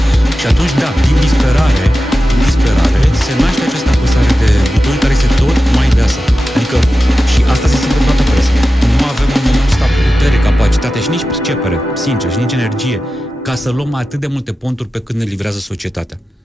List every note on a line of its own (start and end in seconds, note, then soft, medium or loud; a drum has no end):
0.00 0.31 A1 loud
0.14 kick medium
0.14 ride medium
0.14 tambourine medium
0.24 snare soft
0.32 ride loud
0.32 tambourine medium
0.50 0.59 E1 medium
0.50 kick loud
0.50 ride medium
0.50 tambourine medium
0.60 snare loud
0.68 ride medium
0.68 tambourine medium
0.78 snare loud
0.86 ride medium
0.86 tambourine medium
0.96 1.03 C2 medium
0.96 snare soft
1.04 1.75 A1 loud
1.04 kick loud
1.04 ride medium
1.04 tambourine loud
1.15 snare soft
1.22 ride medium
1.22 tambourine medium
1.32 snare medium
1.40 snare loud
1.40 ride medium
1.40 tambourine medium
1.58 kick loud
1.58 open hi-hat medium
1.58 ride medium
1.68 snare soft
1.68 snare medium
1.76 ride medium
1.76 tambourine medium
1.86 kick loud
1.94 snare medium
1.94 ride medium
1.94 tambourine medium
2.12 2.48 E1 medium
2.12 snare loud
2.12 ride medium
2.12 tambourine medium
2.30 ride medium
2.30 tambourine medium
2.40 snare medium
2.48 3.20 A1 loud
2.48 kick loud
2.48 ride medium
2.48 tambourine medium
2.59 snare medium
2.66 ride medium
2.66 tambourine medium
2.77 snare medium
2.85 snare loud
2.85 ride medium
2.85 tambourine medium
3.03 kick loud
3.03 ride medium
3.03 tambourine medium
3.13 snare soft
3.21 snare loud
3.21 ride loud
3.31 tambourine medium
3.39 3.48 E1 medium
3.39 snare loud
3.39 ride medium
3.49 snare loud
3.57 snare loud
3.57 ride medium
3.57 tambourine medium
3.67 snare loud
3.76 ride medium
3.76 tambourine medium
3.85 3.93 C2 medium
3.85 snare soft
3.93 4.65 B1 loud
3.93 kick loud
3.93 ride medium
3.93 tambourine medium
4.05 snare soft
4.12 ride medium
4.12 tambourine medium
4.22 snare medium
4.30 snare loud
4.30 ride loud
4.30 tambourine medium
4.48 kick loud
4.48 open hi-hat medium
4.48 ride medium
4.58 snare medium
4.58 snare soft
4.66 ride loud
4.66 tambourine medium
4.76 kick medium
4.84 snare medium
4.84 ride medium
4.84 tambourine medium
5.02 5.37 F#1 medium
5.02 snare loud
5.02 ride medium
5.02 tambourine medium
5.20 ride medium
5.20 tambourine medium
5.30 snare medium
5.37 6.09 B1 loud
5.37 kick loud
5.37 ride medium
5.37 tambourine medium
5.48 snare medium
5.56 snare loud
5.56 ride medium
5.56 tambourine medium
5.66 snare loud
5.66 ride medium
5.74 snare loud
5.74 ride medium
5.74 tambourine medium
5.91 kick loud
5.91 ride medium
5.91 tambourine medium
6.01 snare soft
6.10 ride medium
6.10 tambourine medium
6.28 6.37 F#1 medium
6.28 kick loud
6.28 ride medium
6.28 tambourine medium
6.38 snare loud
6.46 ride loud
6.46 tambourine medium
6.56 snare loud
6.65 ride medium
6.65 tambourine medium
6.74 6.82 D2 medium
6.74 snare soft
6.83 7.54 B1 loud
6.83 kick loud
6.83 ride loud
6.83 tambourine loud
6.92 snare soft
7.00 ride medium
7.00 tambourine medium
7.09 snare medium
7.18 snare loud
7.18 ride medium
7.18 tambourine medium
7.37 kick loud
7.37 open hi-hat medium
7.37 ride medium
7.47 snare soft
7.55 ride medium
7.55 tambourine medium
7.65 kick medium
7.72 snare loud
7.72 ride medium
7.72 tambourine medium
7.82 snare loud
7.82 ride medium
7.90 8.26 F#1 medium
7.90 snare loud
7.90 ride medium
7.90 tambourine medium
8.00 snare loud
8.00 ride medium
8.09 snare loud
8.09 ride medium
8.09 tambourine medium
8.18 snare loud
8.18 ride medium
8.27 8.98 B1 loud
8.27 snare loud
8.27 ride medium
8.27 tambourine medium
8.37 snare loud
8.37 ride medium
8.45 ride medium
8.45 tambourine medium
8.55 snare medium
8.63 snare loud
8.63 ride medium
8.63 tambourine medium
8.81 snare loud
8.81 ride medium
8.81 tambourine medium
8.92 snare soft
8.99 snare loud
8.99 ride medium
9.09 tambourine medium
9.17 9.26 F#1 loud
9.17 snare loud
9.17 ride medium
9.17 tambourine medium
9.28 snare medium
9.36 snare loud
9.36 open hi-hat medium
9.36 ride medium
9.45 9.70 F#1 loud
9.45 snare soft
9.45 snare loud
9.45 ride medium
9.54 snare loud
9.54 ride medium
9.54 tambourine medium
9.72 10.76 A1 loud
9.72 13.37 C4 loud
9.72 13.37 D4 medium
9.72 13.37 E4 medium
9.72 13.37 G4 medium
9.72 13.37 B4 loud
9.72 kick loud
9.72 floor tom loud
9.72 crash medium